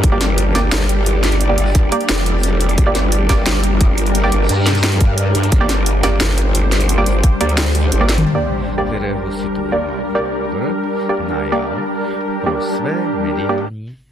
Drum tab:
HH |x-x-x-x-x-x-x-xx|x-x-x-xxxxx-x-xx|x-x-x-x-x-x-x-xx|x-x-x-xxxxx-x-xx|
SD |--o---o-o-----o-|--------o-------|--o---o-o-------|------o-o-------|
T2 |----------------|----------------|----------------|----------------|
BD |o---------------|----o-----------|o-----o-----o---|----------o-----|

HH |x-x-x-x-x-x-x-xx|x-x-x-xxxxx-x-xx|------o-------o-|------o-------o-|
SD |--o---o-o-----o-|--------o-----o-|----------------|----------------|
T2 |----------------|---------------o|----------------|----------------|
BD |o---------------|----o-----------|----------------|----------------|

HH |------o-------o-|------o-------o-|
SD |----------------|----------------|
T2 |----------------|----------------|
BD |----------------|----------------|